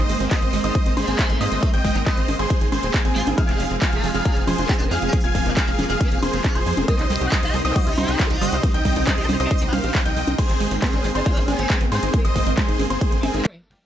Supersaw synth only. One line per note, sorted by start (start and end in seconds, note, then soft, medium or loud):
0.00 0.25 C5 medium
0.00 0.25 D#5 loud
0.31 0.59 C5 medium
0.31 0.59 D#5 medium
0.64 0.92 C5 medium
0.64 0.92 D#5 loud
0.97 1.34 G#4 medium
0.97 1.34 C5 medium
1.41 1.69 C5 medium
1.41 1.69 D#5 loud
1.74 2.02 D#5 medium
1.74 2.02 G5 loud
2.06 2.35 C5 medium
2.06 2.35 D#5 loud
2.39 2.67 G#4 medium
2.39 2.67 C5 loud
2.72 3.00 G#4 medium
2.72 3.00 C5 medium
3.05 3.33 C4 medium
3.05 3.33 G#4 medium
3.38 3.75 G#4 medium
3.38 3.75 F5 loud
3.82 4.10 G#4 medium
3.82 4.10 F5 medium
4.14 4.43 G#4 medium
4.14 4.43 F5 loud
4.47 4.85 G#4 medium
4.47 4.85 C5 loud
4.91 5.19 G#4 medium
4.91 5.19 F5 medium
5.24 5.52 F5 medium
5.24 5.52 G#5 loud
5.57 5.85 G#4 medium
5.57 5.85 F5 medium
5.90 6.18 G#4 medium
5.90 6.18 F5 medium
6.23 6.51 G#4 medium
6.23 6.51 C5 medium
6.55 6.83 G#4 medium
6.55 6.83 C5 medium
6.88 7.26 C5 medium
6.88 7.26 D#5 loud
7.32 7.60 C5 medium
7.32 7.60 D#5 loud
7.65 7.93 C5 medium
7.65 7.93 D#5 loud
7.98 8.35 D#4 medium
7.98 8.35 C5 loud
8.41 8.70 C5 medium
8.41 8.70 D#5 medium
8.74 9.02 D#5 medium
8.74 9.02 G5 loud
9.07 9.35 C5 medium
9.07 9.35 D#5 loud
9.40 9.68 C5 medium
9.40 9.68 D#5 loud
9.73 10.01 C5 medium
9.73 10.01 F5 medium
10.06 10.34 D#5 medium
10.06 10.34 G5 medium
10.38 10.76 G#4 medium
10.38 10.76 C5 loud
10.82 11.10 G#4 medium
10.82 11.10 C5 medium
11.15 11.43 G#4 medium
11.15 11.43 C5 loud
11.48 11.86 C4 medium
11.48 11.86 G#4 medium
11.92 12.20 G#4 medium
11.92 12.20 C5 loud
12.25 12.53 C5 medium
12.25 12.53 D#5 medium
12.58 12.86 G#4 medium
12.58 12.86 C5 medium
12.90 13.19 G#4 medium
12.90 13.19 C5 medium
13.23 13.46 C4 medium
13.23 13.46 G#4 medium